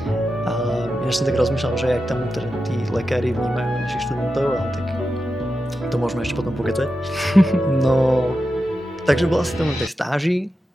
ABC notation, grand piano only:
X:1
M:4/4
L:1/8
Q:1/4=73
K:A
V:1 name="Grand piano"
[C,FA]2 [CFA]2 [CFB]2 [CFA]2 | [B,DA]2 [B,DB]2 [B,DF]2 [B,DE]2 | [EFA]2 [EFAB]2 [EFA]2 [EFB]2 |]
V:2 name="Grand piano" clef=bass
A,,3 z4 z | B,,3 z4 z | z8 |]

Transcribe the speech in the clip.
A ja som tak rozmýšľal, že jak tam teda tí lekári vnímajú našich študentov, ale tak to môžeme ešte potom pokecať. No, takže bola si tam na tej stáži